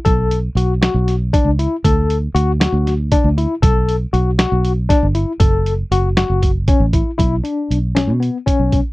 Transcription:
<<
  \new Staff \with { instrumentName = "Tine electric piano" } { \time 7/8 \key b \minor \tempo 4 = 118 a'4 fis'8 fis'4 d'8 e'8 | a'4 fis'8 fis'4 d'8 e'8 | a'4 fis'8 fis'4 d'8 e'8 | a'4 fis'8 fis'4 cis'8 e'8 |
e'8 d'4 cis'8 b8 cis'4 | }
  \new Staff \with { instrumentName = "Fingered electric bass" } { \clef bass \time 7/8 \key b \minor b,,4 b,,8. b,,4 cis,8 r16 | d,4 d,8. d,4 d,8 r16 | b,,4 b,,8. b,,4 g,,8 r16 | fis,,4 fis,,8. fis,,4 a,,8 r16 |
b,,8 r8 b,,8. b,8 r8 b,,8 r16 | }
  \new DrumStaff \with { instrumentName = "Drums" } \drummode { \time 7/8 <hh bd>8 hh8 hh8 <hh sn>8 <hh sn>8 <hh bd>8 hh8 | <hh bd>8 hh8 hh8 <hh sn>8 <hh sn>8 <hh bd>8 hh8 | <hh bd>8 hh8 hh8 <hh sn>8 hh8 <hh bd sn>8 hh8 | <hh bd>8 hh8 hh8 <hh sn>8 <hh bd>8 <hh bd>8 <hh bd>8 |
<hh bd>8 hh8 hh8 <hh sn>8 hh8 <hh bd>8 <hh bd>8 | }
>>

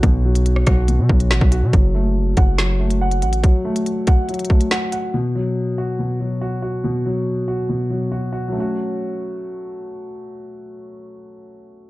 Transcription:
<<
  \new Staff \with { instrumentName = "Grand piano" } { \time 4/4 \key fis \minor \tempo 4 = 141 <b, fis fis'>8 fis4 fis'8 b,8 fis8 fis'8 fis'8 | fis8 a4 fis''8 fis8 a8 fis''8 fis''8 | fis8 a4 fis''8 fis8 a8 fis''8 fis''8 | b,8 fis4 fis'8 b,8 fis8 fis'8 fis'8 |
b,8 fis4 fis'8 b,8 fis8 fis'8 fis'8 | <fis a cis' fis'>1~ | <fis a cis' fis'>1 | }
  \new Staff \with { instrumentName = "808-style bass" } { \clef bass \time 4/4 \key fis \minor b,,4. b,,8. b,16 b,,8 a,,16 b,,8 b,16 | fis,,4. fis,,2 a,,8 | r1 | r1 |
r1 | r1 | r1 | }
  \new DrumStaff \with { instrumentName = "Drums" } \drummode { \time 4/4 <hh bd>8. hh16 hh16 ss16 <hh bd ss>8 hh8 bd16 hh16 sn16 bd16 hh8 | <hh bd>4 r8 <hh bd>8 sn8. hh16 r16 hh16 hh16 hh16 | <hh bd>8. hh16 hh8 <hh bd>8 hh32 hh32 hh32 hh32 bd16 hh16 sn8 hh8 | r4 r4 r4 r4 |
r4 r4 r4 r4 | r4 r4 r4 r4 | r4 r4 r4 r4 | }
>>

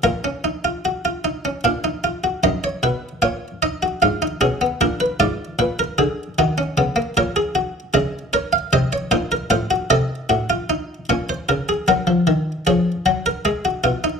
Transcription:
<<
  \new Staff \with { instrumentName = "Harpsichord" } { \time 3/4 \key bes \phrygian \tempo 4 = 76 << { bes'2 f''4 | ees''16 des''16 ces''8 des''8 ees''8 f''8 aes'8 | bes'16 ces''16 d''8 ces''16 bes'16 aes'8 ges'4 | des''4 ees''8 des''16 f''16 ees''16 des''16 c''16 bes'16 |
c''8 ees''4. des''16 c''16 bes'16 aes'16 | \key fis \major ais'4 cis''2 | } \\ { f'16 des'16 ees'16 f'16 ges'16 f'16 ees'16 des'16 d'16 ees'16 f'16 ges'16 | ees'4 f'8 ees'16 ges'16 f'16 ees'16 des'16 ces'16 | d'8 f'4. ees'16 des'16 ces'16 bes16 | bes'16 aes'16 ges'8 aes'8 bes'8 c''8 ees'8 |
f'16 ges'16 a'8 ges'16 f'16 ees'8 des'4 | fis'4 gis'8 fis'16 ais'16 gis'16 fis'16 eis'16 dis'16 | } >> }
  \new Staff \with { instrumentName = "Harpsichord" } { \clef bass \time 3/4 \key bes \phrygian bes,2 bes,4 | ges,8 ces8 bes,4 aes,8 ces8 | bes,8 aes,8 bes,8 d8 ees8 des8 | bes,4 des4 c8 bes,8 |
a,8 c8 a,4 bes,8 des8 | \key fis \major fis16 eis16 dis8 eis8 fis8 gis8 b,8 | }
>>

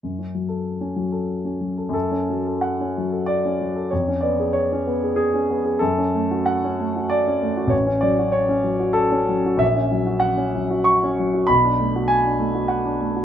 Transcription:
\new Staff \with { instrumentName = "Grand piano" } { \time 3/4 \key fis \minor \tempo 4 = 96 << { r2. | a'4 fis''4 d''4 | cis''8 d''8 cis''4 gis'4 | a'4 fis''4 d''4 |
cis''8 d''8 cis''4 a'4 | e''4 fis''4 cis'''4 | b''4 gis''4 fis''4 | } \\ { fis,16 cis'16 fis16 a'8 cis'16 fis16 a'8 cis'16 fis16 a'16 | fis,16 cis'16 fis16 a'8 cis'16 fis16 a'8 cis'16 fis16 a'16 | eis,16 cis'16 b16 gis'8 cis'16 b16 gis'8 cis'16 b16 gis'16 | fis,16 cis'16 a16 fis'8 cis'16 a16 fis'8 cis'16 a16 fis'16 |
a,,16 cis'16 fis16 fis'8 cis'16 fis16 fis'8 cis'16 fis16 fis'16 | ais,,16 cis'16 fis16 fis'8 cis'16 fis16 fis'8 cis'16 fis16 fis'16 | b,,16 d'16 a16 fis'8 d'16 a16 fis'8 d'16 a16 fis'16 | } >> }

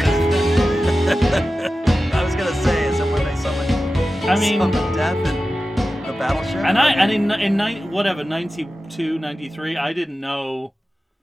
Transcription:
<<
  \new Staff \with { instrumentName = "Clean electric guitar" } { \time 4/4 \key a \major \tempo 4 = 115 gis'2~ gis'8 e'4 r8 | fis'4 gis'4 cis''8 cis''4 b'8 | a'2.~ a'8 r8 | e'1~ |
e'1 | }
  \new Staff \with { instrumentName = "Clean electric guitar" } { \time 4/4 \key a \major <b e'>8 <d' fis'>8 <e' gis'>8 <fis' a'>8 r2 | <cis' e'>8 <d' fis'>8 <e' gis'>8 <fis' a'>8 <cis' fis'>4. <cis' e'>8 | <cis' e'>8 <d' fis'>8 <e' gis'>8 <fis' a'>8 <cis' fis'>4. <cis' e'>8 | cis'2. r4 |
r1 | }
  \new Staff \with { instrumentName = "Overdriven electric guitar" } { \time 4/4 \key a \major <e b d' gis'>8 <b d' gis'>8 <e b d' gis'>8 <b d' gis'>8 r16 <e b d' gis'>8 r8. <b d' gis'>8 | <cis gis cis' e'>8 <gis cis' e'>8 <cis gis cis' e'>8 <gis cis' e'>8 <cis gis cis' e'>8 <gis cis' e'>8 <cis gis cis' e'>8 <e a cis'>8 | <fis, cis e a cis'>8 <e a cis'>8 <fis, cis e a cis'>8 <e a cis'>8 <cis e a cis'>8 <e a cis'>8 <fis, cis e a cis'>8 <e a cis'>8 | <a, e gis cis' e'>1~ |
<a, e gis cis' e'>1 | }
  \new Staff \with { instrumentName = "String machine" } { \time 4/4 \key a \major <d gis b e'>1 | r1 | r1 | r1 |
r1 | }
  \new Staff \with { instrumentName = "Picked electric bass" } { \clef bass \time 4/4 \key a \major e,8. e,8 r16 e,8 r16 e,,8 r8. e,,8 | cis,8 r16 cis,16 d,8 e,8 cis,8 d,8 e,8 fis,,8 | fis,,8 r16 fis,,16 e,,8 fis,,8 a,,8 a,,4 r8 | a,,1~ |
a,,1 | }
  \new DrumStaff \with { instrumentName = "Drums" } \drummode { \time 4/4 <hhp bd cymr>8 hho8 <hhp bd cymr sn>8 hho8 r16 <cymc bd sn>8. r8 <cymc bd sn>8 | <hh bd>8 hho8 <hh bd sn>8 hho8 <hh bd>8 hho8 <hh bd sn>8 <hho bd>8 | hh4 <hh bd sn>4 <hh bd>4 <hh bd sn>4 | <bd cymr>4 r4 r4 r4 |
r4 r4 r4 r4 | }
>>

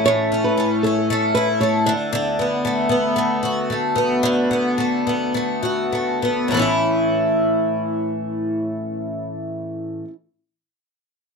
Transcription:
<<
  \new Staff \with { instrumentName = "Nylon-string guitar" } { \time 4/4 \key a \major \tempo 4 = 105 cis''8 r16 b'8 r16 a'16 r8. b'16 r16 cis''16 r16 d''16 r16 | r1 | r1 | r1 |
r1 | }
  \new Staff \with { instrumentName = "Twelve-string acoustic guitar" } { \time 4/4 \key a \major <a, a cis' e'>8 cis'8 a8 cis'8 a8 e'8 a8 d8 | d8 b8 a8 b8 a8 fis'8 a8 b8 | d8 b8 a8 b8 a8 fis'8 a8 b8 | <a, e a cis' e'>1~ |
<a, e a cis' e'>1 | }
>>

